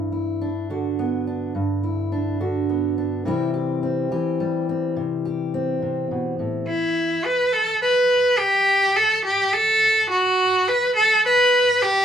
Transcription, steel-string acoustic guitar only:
Already playing: G2 E3 E4
0.12 E4
0.41 D4
0.70 D3 F#4
0.99 B3
1.27 D4
1.55 G2
1.83 E4
2.12 D4
2.40 D3 F#4
2.69 B3
2.98 D4
3.25 C3 E3 G3 C4 E4
3.54 G4
3.83 C4
4.11 E3 G4
4.40 G3
4.69 C4
4.96 C3
5.25 G4
5.54 C4
5.82 C3
6.11 B2
6.39 A2

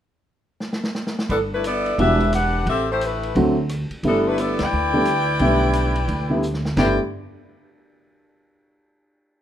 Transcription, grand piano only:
1.99 E3 G3 B3 D4 F#4
3.36 D3 F#3 A3 C4 F#4
4.04 D3 G3 A3 B3 E4
4.93 D3 G3 A3 B3 D4
5.41 D3 G3 A3 B3 E4
6.30 D3 G3 A3 B3 E4
6.78 D3 G3 A3 B3 E4

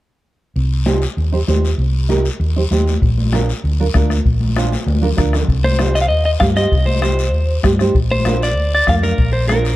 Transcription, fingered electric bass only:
0.56 C2
1.17 D#2
1.48 D#2
1.78 C2
2.40 D#2
2.71 D#2
3.01 A#1
3.64 D2
3.94 D2
4.25 A#1
4.86 D2
5.18 D2
5.48 C2
6.11 D#2
6.41 G2
6.72 C2
7.33 D#2
7.64 G2
7.95 A#1
8.56 D2
8.87 F2
9.18 A#1

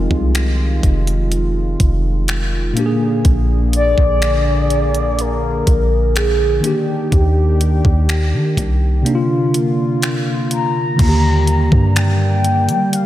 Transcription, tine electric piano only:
Already playing: F3 C4 D#4 G4 G#4
2.74 A#2 A#3
2.78 D4 G4
2.86 G#4
6.61 D#3 A#3 D4
6.67 G4
9.03 C3 A#3 D4
9.09 D#4
9.15 F4
10.96 D3 D#3 A#3
11.02 F4
11.09 G4

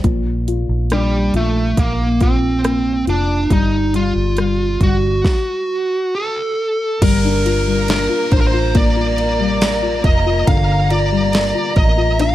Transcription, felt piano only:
0.04 A#2
0.48 F4
0.91 D4
1.35 F4
1.78 A#3
2.21 F4
2.64 A#3
3.07 F4
3.51 G3
3.94 G3
4.38 G3
4.81 G3
7.02 G3
7.24 D4
7.46 F4
7.67 G3
7.88 D4
8.09 F4
8.32 D4
8.53 F4
8.75 A#3
8.96 F4
9.39 G3
9.82 F4
10.26 F4
10.47 D3
10.91 F4
11.12 G3
11.55 F4
11.97 F4
12.19 D4

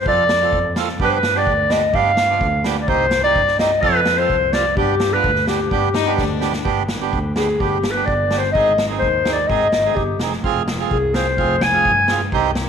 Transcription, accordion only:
0.06 C4 F4 A4
0.41 C4 F4 A4
0.76 C4 F4 A4
1.00 B3 D4 G4
1.35 B3 D4 G4
1.69 B3 D4 G4
1.93 B3 D4 G4
2.28 B3 D4 F4
2.64 B3 D4 G4
2.88 C4 D#4 G4
3.23 C4 D#4 G4
3.59 C4 D#4 G4
3.82 C4 F4 A4
4.19 C4 F4 A4
4.54 C4 F4 G4
4.77 B3 D4 G4
5.13 B3 D4 F4
5.47 B3 D4 G4
5.70 B3 D4 G4
6.05 B3 D4 G4
6.40 B3 D4 G4
6.64 B3 D4 G4
7.01 B3 D4 G4
7.35 B3 D4 G4
7.59 B3 D4 G4
7.95 B3 D4 G4
8.30 B3 D4 G4
8.54 C4 D#4 G#4
8.89 C4 D#4 G#4
9.25 C4 D#4 G#4
9.49 C4 D#4 G#4
9.84 C4 D#4 G#4
10.21 C4 D#4 G#4
10.44 C4 F4 G#4
10.78 C4 F4 G#4
11.14 C4 F4 G#4
11.37 C4 F4 G#4
11.72 C4 F4 G#4
12.08 C4 F4 G#4
12.32 C4 D#4 G4

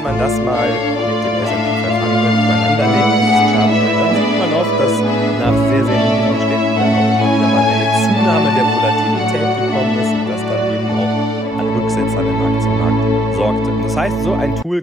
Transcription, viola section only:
0.05 A3 F4
0.51 D4
0.98 A3 F4
1.44 D4
1.90 A3 F4
2.35 D4
2.80 G#3 E4
3.25 B3 D4
3.69 G#3 E4
4.12 B3 D4
4.57 G#3 E4
5.01 B3 D4
5.45 C#4 E4
5.87 A3 C#4
6.32 C#4 E4
6.77 A3 C#4
7.23 C#4 E4
7.70 A3 C#4
8.17 F#3 F#4
8.66 A3 D4
9.17 F#3 F#4
9.71 A3 D4
10.28 F#3 F#4
10.90 A3 D4
11.49 A3 C#4

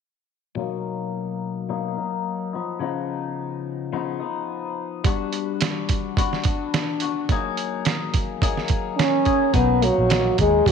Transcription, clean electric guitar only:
0.56 B2 F#3 A#3 D#4
1.69 B2 F#3 A#3 D#4
1.97 F#3 A#3 D#4
2.53 F3 B3 D#4
2.79 C#3 F3 B3 D#4
3.92 C#3 F3 B3 D#4
4.20 F3 B3 D#4
5.04 G3 B3 D4 F#4
6.17 G3 B3 D4 F#4
6.45 B3 D4 F#4
7.02 B3 D4 F#4
7.29 F#3 A#3 D#4 G#4
8.42 F#3 A#3 D#4 G#4
9.25 A#3 D#4 G#4
9.54 B2 F#3 A#3 D#4
9.82 F#3 A#3 D#4
10.09 B2 F#3 A#3 D#4
10.37 F#3 A#3 D#4
10.66 B2 F#3 A#3 D#4

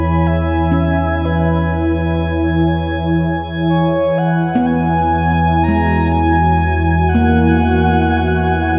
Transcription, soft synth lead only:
Already playing: B5
0.27 E5
1.25 B4
3.70 C#5
4.18 F#5
4.66 G#5
5.64 A#5
6.12 G#5
7.09 F#5

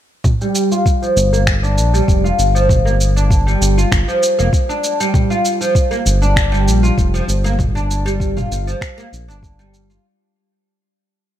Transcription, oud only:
0.41 G3
0.72 F4
1.02 F3
1.33 A#3
1.63 D4
1.94 G3
2.24 F4
2.55 F3
2.85 A#3
3.16 D4
3.47 G3
3.78 F4
4.08 F3
4.39 A#3
4.69 D4
5.00 G3
5.30 F4
5.61 F3
5.91 A#3
6.22 D4
6.52 G3
6.83 F4
7.14 F3
7.44 A#3
7.75 D4
8.06 G3
8.37 F4
8.67 F3
8.98 A#3
9.28 D4
9.59 G3
9.90 F4

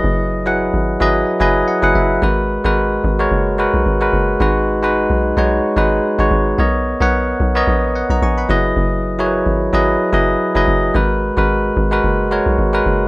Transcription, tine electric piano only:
Already playing: F#3 E4 G#4 B4 D#5
0.46 F#3 E4 G#4 B4 F#5
1.00 F#3 E4 G#4 B4 D#5
1.40 F#3 E4 G#4 B4 D#5 G#5
1.68 F#5
1.82 F#3 E4 G#4 B4 F#5
1.95 E5
2.22 G#3 F#4 A#4 B4
2.64 G#3 F#4 A#4 B4
3.19 G#3 F#4 A#4 C#5
3.58 G#3 F#4 A#4 B4
4.01 G#3 F#4 A#4 B4
4.40 G#3 D#4 F#4 B4
4.82 G#3 D#4 F#4 B4
5.37 G#3 D#4 F#4 C#5
5.76 G#3 D#4 F#4 B4
6.19 G#3 D#4 F#4 C#5
6.58 B3 A#4 C#5 D#5
7.01 B3 A#4 C#5 F#5
7.55 B3 A#4 C#5 D#5
7.95 C#5 F#5
8.10 D#5 A#5
8.23 G#5 C#6
8.38 F#5 B5
8.49 F#3 E4 G#4 B4 D#5
9.19 F#3 E4 G#4 A#4 C#5
9.26 B4
9.73 F#3 E4 G#4 B4 D#5
10.12 F#3 E4 G#4 B4 D#5
10.55 F#3 E4 G#4 B4 D#5
10.94 G#3 F#4 A#4 B4
11.37 G#3 F#4 A#4 B4
11.91 G#3 F#4 A#4 B4
12.31 G#3 F#4 A#4 C#5
12.73 G#3 F#4 A#4 B4

